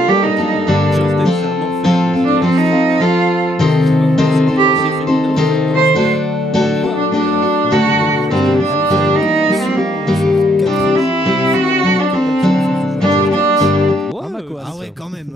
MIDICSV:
0, 0, Header, 1, 4, 480
1, 0, Start_track
1, 0, Tempo, 587659
1, 1029, Time_signature, 4, 2, 24, 8
1, 11531, End_track
2, 0, Start_track
2, 0, Title_t, "Cello"
2, 0, Program_c, 0, 42
2, 67, Note_on_c, 0, 67, 95
2, 186, Note_on_c, 0, 63, 83
2, 198, Note_off_c, 0, 67, 0
2, 550, Note_on_c, 0, 62, 73
2, 562, Note_off_c, 0, 63, 0
2, 909, Note_off_c, 0, 62, 0
2, 1834, Note_on_c, 0, 62, 83
2, 1979, Note_off_c, 0, 62, 0
2, 1984, Note_on_c, 0, 60, 82
2, 2103, Note_on_c, 0, 63, 88
2, 2115, Note_off_c, 0, 60, 0
2, 2459, Note_on_c, 0, 65, 95
2, 2471, Note_off_c, 0, 63, 0
2, 2820, Note_off_c, 0, 65, 0
2, 3735, Note_on_c, 0, 67, 104
2, 3960, Note_off_c, 0, 67, 0
2, 4699, Note_on_c, 0, 72, 105
2, 4922, Note_off_c, 0, 72, 0
2, 5681, Note_on_c, 0, 62, 77
2, 5819, Note_off_c, 0, 62, 0
2, 5832, Note_on_c, 0, 62, 82
2, 6306, Note_on_c, 0, 66, 88
2, 6318, Note_off_c, 0, 62, 0
2, 6664, Note_off_c, 0, 66, 0
2, 6779, Note_on_c, 0, 60, 80
2, 7003, Note_off_c, 0, 60, 0
2, 7008, Note_on_c, 0, 62, 90
2, 7478, Note_on_c, 0, 63, 101
2, 7490, Note_off_c, 0, 62, 0
2, 7838, Note_off_c, 0, 63, 0
2, 7843, Note_on_c, 0, 60, 73
2, 7969, Note_on_c, 0, 58, 73
2, 7981, Note_off_c, 0, 60, 0
2, 8459, Note_off_c, 0, 58, 0
2, 8713, Note_on_c, 0, 62, 77
2, 8949, Note_on_c, 0, 64, 91
2, 8961, Note_off_c, 0, 62, 0
2, 9422, Note_on_c, 0, 66, 98
2, 9435, Note_off_c, 0, 64, 0
2, 9792, Note_on_c, 0, 62, 81
2, 9804, Note_off_c, 0, 66, 0
2, 9912, Note_on_c, 0, 60, 78
2, 9924, Note_off_c, 0, 62, 0
2, 10392, Note_off_c, 0, 60, 0
2, 10631, Note_on_c, 0, 62, 98
2, 10855, Note_off_c, 0, 62, 0
2, 10866, Note_on_c, 0, 62, 96
2, 11317, Note_off_c, 0, 62, 0
2, 11531, End_track
3, 0, Start_track
3, 0, Title_t, "Steel-string acoustic guitar"
3, 0, Program_c, 1, 25
3, 65, Note_on_c, 1, 55, 60
3, 68, Note_on_c, 1, 58, 59
3, 77, Note_on_c, 1, 62, 63
3, 82, Note_on_c, 1, 69, 58
3, 296, Note_off_c, 1, 69, 0
3, 303, Note_off_c, 1, 62, 0
3, 306, Note_on_c, 1, 69, 51
3, 308, Note_off_c, 1, 55, 0
3, 310, Note_off_c, 1, 58, 0
3, 313, Note_on_c, 1, 62, 50
3, 321, Note_on_c, 1, 58, 45
3, 323, Note_on_c, 1, 55, 39
3, 546, Note_off_c, 1, 55, 0
3, 546, Note_off_c, 1, 62, 0
3, 546, Note_on_c, 1, 43, 79
3, 548, Note_off_c, 1, 58, 0
3, 548, Note_off_c, 1, 69, 0
3, 552, Note_on_c, 1, 50, 74
3, 555, Note_on_c, 1, 55, 73
3, 556, Note_on_c, 1, 62, 86
3, 557, Note_on_c, 1, 58, 73
3, 565, Note_on_c, 1, 69, 78
3, 1019, Note_off_c, 1, 55, 0
3, 1022, Note_on_c, 1, 53, 80
3, 1025, Note_off_c, 1, 58, 0
3, 1026, Note_off_c, 1, 43, 0
3, 1028, Note_on_c, 1, 60, 84
3, 1030, Note_off_c, 1, 50, 0
3, 1031, Note_off_c, 1, 62, 0
3, 1035, Note_on_c, 1, 65, 83
3, 1036, Note_off_c, 1, 69, 0
3, 1039, Note_on_c, 1, 69, 88
3, 1494, Note_off_c, 1, 53, 0
3, 1504, Note_off_c, 1, 60, 0
3, 1504, Note_on_c, 1, 53, 90
3, 1506, Note_off_c, 1, 65, 0
3, 1508, Note_on_c, 1, 60, 87
3, 1513, Note_off_c, 1, 69, 0
3, 1516, Note_on_c, 1, 65, 91
3, 1516, Note_on_c, 1, 69, 91
3, 1731, Note_off_c, 1, 69, 0
3, 1739, Note_off_c, 1, 65, 0
3, 1741, Note_on_c, 1, 69, 49
3, 1745, Note_off_c, 1, 53, 0
3, 1746, Note_off_c, 1, 60, 0
3, 1749, Note_on_c, 1, 65, 47
3, 1757, Note_on_c, 1, 60, 43
3, 1974, Note_off_c, 1, 60, 0
3, 1976, Note_off_c, 1, 65, 0
3, 1976, Note_on_c, 1, 53, 63
3, 1983, Note_off_c, 1, 69, 0
3, 1984, Note_on_c, 1, 60, 61
3, 1986, Note_on_c, 1, 65, 59
3, 1992, Note_on_c, 1, 69, 67
3, 2205, Note_off_c, 1, 69, 0
3, 2212, Note_off_c, 1, 65, 0
3, 2214, Note_on_c, 1, 69, 57
3, 2220, Note_off_c, 1, 53, 0
3, 2222, Note_on_c, 1, 65, 49
3, 2224, Note_off_c, 1, 60, 0
3, 2234, Note_on_c, 1, 60, 43
3, 2447, Note_off_c, 1, 60, 0
3, 2450, Note_on_c, 1, 53, 72
3, 2452, Note_off_c, 1, 65, 0
3, 2454, Note_off_c, 1, 69, 0
3, 2457, Note_on_c, 1, 60, 74
3, 2462, Note_on_c, 1, 65, 80
3, 2464, Note_on_c, 1, 69, 81
3, 2931, Note_off_c, 1, 60, 0
3, 2933, Note_on_c, 1, 51, 89
3, 2934, Note_on_c, 1, 48, 86
3, 2935, Note_off_c, 1, 53, 0
3, 2939, Note_off_c, 1, 65, 0
3, 2940, Note_on_c, 1, 60, 91
3, 2942, Note_off_c, 1, 69, 0
3, 2942, Note_on_c, 1, 63, 86
3, 2942, Note_on_c, 1, 69, 90
3, 2949, Note_on_c, 1, 72, 94
3, 3401, Note_off_c, 1, 51, 0
3, 3403, Note_off_c, 1, 48, 0
3, 3405, Note_off_c, 1, 60, 0
3, 3410, Note_off_c, 1, 63, 0
3, 3411, Note_on_c, 1, 51, 92
3, 3413, Note_off_c, 1, 72, 0
3, 3413, Note_on_c, 1, 48, 80
3, 3415, Note_on_c, 1, 60, 97
3, 3420, Note_on_c, 1, 63, 92
3, 3421, Note_off_c, 1, 69, 0
3, 3423, Note_on_c, 1, 72, 95
3, 3424, Note_on_c, 1, 69, 98
3, 3642, Note_off_c, 1, 72, 0
3, 3651, Note_off_c, 1, 69, 0
3, 3652, Note_on_c, 1, 72, 49
3, 3655, Note_off_c, 1, 63, 0
3, 3656, Note_off_c, 1, 48, 0
3, 3656, Note_off_c, 1, 51, 0
3, 3658, Note_off_c, 1, 60, 0
3, 3661, Note_on_c, 1, 69, 56
3, 3665, Note_on_c, 1, 63, 42
3, 3670, Note_on_c, 1, 60, 46
3, 3878, Note_off_c, 1, 60, 0
3, 3888, Note_on_c, 1, 60, 62
3, 3889, Note_off_c, 1, 63, 0
3, 3890, Note_off_c, 1, 69, 0
3, 3896, Note_off_c, 1, 72, 0
3, 3899, Note_on_c, 1, 63, 64
3, 3900, Note_on_c, 1, 69, 59
3, 3908, Note_on_c, 1, 72, 68
3, 4131, Note_off_c, 1, 72, 0
3, 4134, Note_off_c, 1, 60, 0
3, 4139, Note_off_c, 1, 63, 0
3, 4140, Note_off_c, 1, 69, 0
3, 4141, Note_on_c, 1, 72, 64
3, 4150, Note_on_c, 1, 69, 61
3, 4153, Note_on_c, 1, 63, 56
3, 4161, Note_on_c, 1, 60, 49
3, 4377, Note_off_c, 1, 60, 0
3, 4380, Note_off_c, 1, 63, 0
3, 4380, Note_off_c, 1, 72, 0
3, 4380, Note_on_c, 1, 51, 81
3, 4382, Note_on_c, 1, 48, 84
3, 4384, Note_off_c, 1, 69, 0
3, 4387, Note_on_c, 1, 60, 79
3, 4390, Note_on_c, 1, 63, 93
3, 4391, Note_on_c, 1, 72, 97
3, 4393, Note_on_c, 1, 69, 93
3, 4857, Note_off_c, 1, 48, 0
3, 4858, Note_off_c, 1, 60, 0
3, 4858, Note_off_c, 1, 69, 0
3, 4859, Note_off_c, 1, 51, 0
3, 4860, Note_off_c, 1, 63, 0
3, 4860, Note_on_c, 1, 50, 79
3, 4861, Note_on_c, 1, 57, 76
3, 4864, Note_on_c, 1, 62, 79
3, 4865, Note_off_c, 1, 72, 0
3, 4868, Note_on_c, 1, 69, 90
3, 4870, Note_on_c, 1, 66, 79
3, 5328, Note_off_c, 1, 50, 0
3, 5330, Note_off_c, 1, 57, 0
3, 5335, Note_off_c, 1, 62, 0
3, 5338, Note_on_c, 1, 50, 83
3, 5339, Note_off_c, 1, 66, 0
3, 5339, Note_off_c, 1, 69, 0
3, 5340, Note_on_c, 1, 57, 93
3, 5345, Note_on_c, 1, 62, 88
3, 5349, Note_on_c, 1, 66, 98
3, 5349, Note_on_c, 1, 69, 102
3, 5570, Note_off_c, 1, 69, 0
3, 5577, Note_off_c, 1, 66, 0
3, 5578, Note_off_c, 1, 50, 0
3, 5579, Note_off_c, 1, 57, 0
3, 5580, Note_on_c, 1, 69, 55
3, 5582, Note_off_c, 1, 62, 0
3, 5587, Note_on_c, 1, 66, 50
3, 5593, Note_on_c, 1, 62, 41
3, 5817, Note_on_c, 1, 57, 58
3, 5818, Note_off_c, 1, 62, 0
3, 5820, Note_off_c, 1, 69, 0
3, 5823, Note_off_c, 1, 66, 0
3, 5828, Note_on_c, 1, 62, 59
3, 5833, Note_on_c, 1, 66, 62
3, 5837, Note_on_c, 1, 69, 64
3, 6050, Note_off_c, 1, 69, 0
3, 6054, Note_off_c, 1, 66, 0
3, 6058, Note_off_c, 1, 57, 0
3, 6059, Note_on_c, 1, 69, 52
3, 6064, Note_off_c, 1, 62, 0
3, 6064, Note_on_c, 1, 66, 47
3, 6074, Note_on_c, 1, 62, 39
3, 6294, Note_off_c, 1, 62, 0
3, 6294, Note_off_c, 1, 66, 0
3, 6294, Note_on_c, 1, 50, 78
3, 6300, Note_off_c, 1, 69, 0
3, 6302, Note_on_c, 1, 57, 72
3, 6304, Note_on_c, 1, 62, 75
3, 6304, Note_on_c, 1, 66, 77
3, 6309, Note_on_c, 1, 69, 90
3, 6778, Note_off_c, 1, 50, 0
3, 6782, Note_off_c, 1, 57, 0
3, 6783, Note_off_c, 1, 62, 0
3, 6783, Note_off_c, 1, 66, 0
3, 6783, Note_on_c, 1, 43, 69
3, 6785, Note_off_c, 1, 69, 0
3, 6787, Note_on_c, 1, 50, 66
3, 6789, Note_on_c, 1, 55, 66
3, 6791, Note_on_c, 1, 58, 67
3, 6792, Note_on_c, 1, 62, 69
3, 6795, Note_on_c, 1, 67, 72
3, 7013, Note_off_c, 1, 67, 0
3, 7020, Note_off_c, 1, 62, 0
3, 7022, Note_off_c, 1, 43, 0
3, 7023, Note_off_c, 1, 58, 0
3, 7023, Note_on_c, 1, 67, 44
3, 7024, Note_off_c, 1, 50, 0
3, 7025, Note_off_c, 1, 55, 0
3, 7030, Note_on_c, 1, 62, 43
3, 7033, Note_on_c, 1, 58, 41
3, 7036, Note_on_c, 1, 55, 40
3, 7261, Note_off_c, 1, 55, 0
3, 7263, Note_off_c, 1, 67, 0
3, 7265, Note_off_c, 1, 58, 0
3, 7266, Note_off_c, 1, 62, 0
3, 7268, Note_on_c, 1, 43, 63
3, 7270, Note_on_c, 1, 55, 71
3, 7271, Note_on_c, 1, 50, 71
3, 7275, Note_on_c, 1, 58, 65
3, 7275, Note_on_c, 1, 62, 69
3, 7278, Note_on_c, 1, 67, 79
3, 7497, Note_off_c, 1, 67, 0
3, 7505, Note_off_c, 1, 62, 0
3, 7506, Note_off_c, 1, 43, 0
3, 7507, Note_off_c, 1, 50, 0
3, 7507, Note_off_c, 1, 55, 0
3, 7507, Note_on_c, 1, 67, 46
3, 7509, Note_off_c, 1, 58, 0
3, 7515, Note_on_c, 1, 62, 45
3, 7519, Note_on_c, 1, 58, 43
3, 7523, Note_on_c, 1, 55, 37
3, 7738, Note_off_c, 1, 55, 0
3, 7744, Note_off_c, 1, 58, 0
3, 7745, Note_off_c, 1, 67, 0
3, 7748, Note_on_c, 1, 55, 51
3, 7749, Note_off_c, 1, 62, 0
3, 7753, Note_on_c, 1, 58, 53
3, 7762, Note_on_c, 1, 63, 58
3, 7767, Note_on_c, 1, 67, 57
3, 7973, Note_off_c, 1, 67, 0
3, 7978, Note_off_c, 1, 63, 0
3, 7983, Note_on_c, 1, 67, 46
3, 7986, Note_off_c, 1, 55, 0
3, 7986, Note_off_c, 1, 58, 0
3, 7988, Note_on_c, 1, 63, 45
3, 7996, Note_on_c, 1, 58, 39
3, 8001, Note_on_c, 1, 55, 41
3, 8219, Note_off_c, 1, 58, 0
3, 8221, Note_off_c, 1, 55, 0
3, 8221, Note_off_c, 1, 63, 0
3, 8223, Note_off_c, 1, 67, 0
3, 8225, Note_on_c, 1, 43, 63
3, 8225, Note_on_c, 1, 51, 65
3, 8229, Note_on_c, 1, 58, 69
3, 8230, Note_on_c, 1, 55, 71
3, 8230, Note_on_c, 1, 63, 73
3, 8232, Note_on_c, 1, 67, 75
3, 8696, Note_off_c, 1, 55, 0
3, 8699, Note_off_c, 1, 51, 0
3, 8702, Note_on_c, 1, 48, 68
3, 8704, Note_off_c, 1, 67, 0
3, 8706, Note_off_c, 1, 58, 0
3, 8706, Note_on_c, 1, 55, 65
3, 8707, Note_off_c, 1, 43, 0
3, 8708, Note_off_c, 1, 63, 0
3, 8709, Note_on_c, 1, 60, 67
3, 8711, Note_on_c, 1, 64, 70
3, 8714, Note_on_c, 1, 67, 77
3, 8939, Note_off_c, 1, 67, 0
3, 8945, Note_off_c, 1, 48, 0
3, 8947, Note_off_c, 1, 55, 0
3, 8947, Note_off_c, 1, 64, 0
3, 8949, Note_off_c, 1, 60, 0
3, 8949, Note_on_c, 1, 67, 50
3, 8957, Note_on_c, 1, 64, 44
3, 8968, Note_on_c, 1, 60, 40
3, 9188, Note_off_c, 1, 60, 0
3, 9189, Note_off_c, 1, 67, 0
3, 9190, Note_off_c, 1, 64, 0
3, 9192, Note_on_c, 1, 48, 73
3, 9197, Note_on_c, 1, 55, 71
3, 9198, Note_on_c, 1, 60, 76
3, 9200, Note_on_c, 1, 64, 72
3, 9205, Note_on_c, 1, 67, 81
3, 9416, Note_off_c, 1, 67, 0
3, 9426, Note_on_c, 1, 67, 51
3, 9429, Note_off_c, 1, 64, 0
3, 9431, Note_off_c, 1, 48, 0
3, 9434, Note_off_c, 1, 55, 0
3, 9434, Note_off_c, 1, 60, 0
3, 9439, Note_on_c, 1, 64, 43
3, 9446, Note_on_c, 1, 60, 42
3, 9664, Note_off_c, 1, 60, 0
3, 9666, Note_on_c, 1, 54, 53
3, 9668, Note_off_c, 1, 67, 0
3, 9673, Note_off_c, 1, 64, 0
3, 9674, Note_on_c, 1, 60, 60
3, 9676, Note_on_c, 1, 62, 57
3, 9685, Note_on_c, 1, 69, 59
3, 9900, Note_off_c, 1, 69, 0
3, 9909, Note_off_c, 1, 54, 0
3, 9909, Note_off_c, 1, 62, 0
3, 9909, Note_on_c, 1, 69, 51
3, 9913, Note_off_c, 1, 60, 0
3, 9919, Note_on_c, 1, 62, 45
3, 9930, Note_on_c, 1, 60, 37
3, 10143, Note_off_c, 1, 60, 0
3, 10145, Note_on_c, 1, 50, 63
3, 10146, Note_off_c, 1, 62, 0
3, 10148, Note_off_c, 1, 69, 0
3, 10148, Note_on_c, 1, 54, 66
3, 10153, Note_on_c, 1, 60, 73
3, 10156, Note_on_c, 1, 62, 77
3, 10157, Note_on_c, 1, 69, 75
3, 10621, Note_off_c, 1, 50, 0
3, 10627, Note_on_c, 1, 43, 68
3, 10628, Note_off_c, 1, 54, 0
3, 10630, Note_off_c, 1, 62, 0
3, 10631, Note_on_c, 1, 50, 72
3, 10631, Note_on_c, 1, 55, 78
3, 10632, Note_off_c, 1, 60, 0
3, 10635, Note_off_c, 1, 69, 0
3, 10635, Note_on_c, 1, 58, 74
3, 10640, Note_on_c, 1, 62, 75
3, 10641, Note_on_c, 1, 67, 78
3, 10861, Note_off_c, 1, 67, 0
3, 10867, Note_off_c, 1, 62, 0
3, 10870, Note_off_c, 1, 43, 0
3, 10870, Note_on_c, 1, 67, 50
3, 10871, Note_off_c, 1, 58, 0
3, 10872, Note_off_c, 1, 50, 0
3, 10872, Note_off_c, 1, 55, 0
3, 10877, Note_on_c, 1, 62, 47
3, 10880, Note_on_c, 1, 58, 45
3, 10890, Note_on_c, 1, 55, 44
3, 11104, Note_off_c, 1, 55, 0
3, 11105, Note_off_c, 1, 62, 0
3, 11106, Note_off_c, 1, 58, 0
3, 11107, Note_on_c, 1, 43, 73
3, 11110, Note_off_c, 1, 67, 0
3, 11111, Note_on_c, 1, 50, 73
3, 11113, Note_on_c, 1, 55, 77
3, 11115, Note_on_c, 1, 62, 79
3, 11116, Note_on_c, 1, 58, 76
3, 11120, Note_on_c, 1, 67, 81
3, 11330, Note_off_c, 1, 67, 0
3, 11338, Note_off_c, 1, 62, 0
3, 11340, Note_on_c, 1, 67, 49
3, 11344, Note_off_c, 1, 58, 0
3, 11347, Note_on_c, 1, 62, 48
3, 11350, Note_off_c, 1, 43, 0
3, 11350, Note_off_c, 1, 55, 0
3, 11352, Note_off_c, 1, 50, 0
3, 11354, Note_on_c, 1, 58, 42
3, 11360, Note_on_c, 1, 55, 41
3, 11531, Note_off_c, 1, 55, 0
3, 11531, Note_off_c, 1, 58, 0
3, 11531, Note_off_c, 1, 62, 0
3, 11531, Note_off_c, 1, 67, 0
3, 11531, End_track
4, 0, Start_track
4, 0, Title_t, "Brass ensemble"
4, 0, Program_c, 2, 61
4, 0, Note_on_c, 2, 55, 72
4, 0, Note_on_c, 2, 58, 67
4, 0, Note_on_c, 2, 69, 78
4, 1000, Note_off_c, 2, 55, 0
4, 1001, Note_off_c, 2, 58, 0
4, 1018, Note_on_c, 2, 53, 75
4, 1025, Note_on_c, 2, 60, 74
4, 2918, Note_off_c, 2, 53, 0
4, 2918, Note_off_c, 2, 60, 0
4, 2928, Note_on_c, 2, 60, 72
4, 2931, Note_on_c, 2, 51, 79
4, 4833, Note_off_c, 2, 60, 0
4, 4834, Note_off_c, 2, 51, 0
4, 4853, Note_on_c, 2, 62, 73
4, 4857, Note_on_c, 2, 54, 81
4, 6737, Note_off_c, 2, 69, 0
4, 6759, Note_off_c, 2, 62, 0
4, 6761, Note_off_c, 2, 54, 0
4, 11531, End_track
0, 0, End_of_file